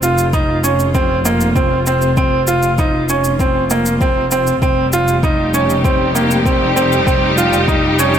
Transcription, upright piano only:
0.03 F4
0.33 D#4
0.64 C#4
0.94 C4
1.25 A#3
1.55 C4
1.87 C4
2.17 C4
2.48 F4
2.79 D#4
3.09 C#4
3.40 C4
3.71 A#3
4.01 C4
4.32 C4
4.62 C4
4.93 F4
5.24 D#4
5.54 C#4
5.85 C4
6.15 A#3
6.46 C4
6.76 C4
7.07 C4
7.37 F4
7.68 D#4
7.99 C#4

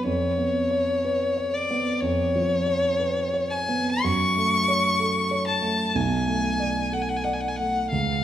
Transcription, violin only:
0.07 C#5
1.54 D5
2.00 C#5
3.51 G#5
4.03 C#6
5.47 A5
5.96 G#5
6.93 F#5
7.02 G#5
7.09 F#5
7.17 G#5
7.25 F#5
7.33 G#5
7.41 F#5
7.48 G#5
7.56 F#5
7.91 F5

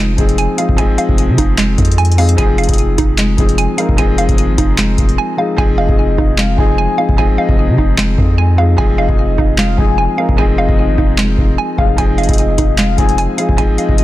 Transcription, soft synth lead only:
5.78 D#5
6.38 F5
6.58 G#5
7.38 D#5
8.98 D#5
9.58 F5
9.78 G#5
10.58 D#5
11.78 F5
12.18 D#5
12.78 F5
12.98 G#5
13.78 D#5

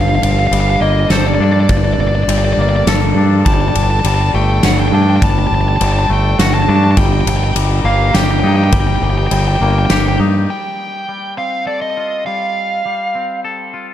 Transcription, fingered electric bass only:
Already playing: G1
0.23 G1
0.51 G1
0.81 G1
1.10 G1
1.40 G2
1.69 G1
1.99 G1
2.28 G1
2.57 G1
2.87 G1
3.15 G2
3.46 G1
3.75 G1
4.04 G1
4.34 G1
4.64 G1
4.92 G2
5.22 G1
5.51 G1
5.81 G1
6.09 G1
6.39 G1
6.68 G2
6.97 G1
7.27 G1
7.56 G1
7.84 G1
8.14 G1
8.43 G2
8.73 G1
9.01 G1
9.31 G1
9.61 G1
9.90 G1
10.20 G2

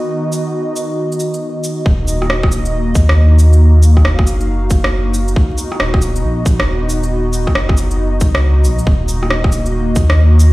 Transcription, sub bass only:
1.86 D#1
2.95 D#2
4.05 F#1
5.80 D#1
6.24 A#1
6.60 D#1
7.56 F#1
8.21 C#2
8.65 A#1
8.87 D#1
9.96 D#2

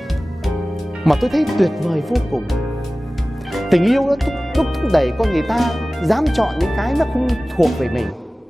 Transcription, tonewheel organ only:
Already playing: C3 C#3 A#3 E4
0.43 F3 G#3 D#4 G5
2.49 D3 A#3 C4 G#4
3.53 F3 B3 D4 G4
4.55 D#3 A#3 C4 G4
6.61 A3 D5

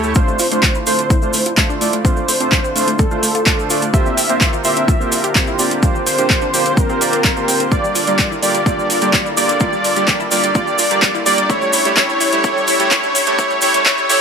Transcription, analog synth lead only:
0.16 C5
0.87 C5
2.28 C5
2.99 A4
3.94 E5
4.65 E5
6.06 C5
6.77 A#4
7.72 D5
8.43 D5
8.66 D5
9.37 D5
9.61 D5
10.31 D5
10.55 D5
11.26 D5
11.50 C#5
11.97 C#5
12.44 C#5
12.91 C#5
13.39 C#5
13.62 C#5
13.86 C#5
14.09 C#5

